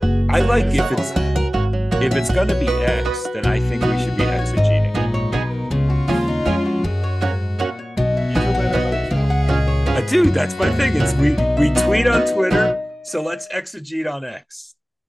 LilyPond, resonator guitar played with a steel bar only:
\new Staff \with { instrumentName = "Resonator guitar played with a steel bar" } { \time 3/4 \key b \major \tempo 4 = 159 r2. | r2. | r2. | r2 b'8 cis''8 |
dis''4. cis''8 b'8 ais'8 | gis'8 fis'8 eis'8 dis'8 eis'8 fis'8 | gis'8 cis''8 r4 fis''8 cis''8 | dis''8 e''8 gis''8 fis''8 dis''8 e''8 |
eis''8 fis''8 dis''8 cis''8 b'4 | r2 r8 d''8 | dis''8 e''8 dis''8 cis''8 dis''8. r16 | dis''8 r2 r8 | }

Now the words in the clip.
I uh, like if it's if it's gonna be X, then I think we should be exegeting. You feel better about yourself? I do. That's my thing. It's we we tweet on Twitter, so let's exegete on X.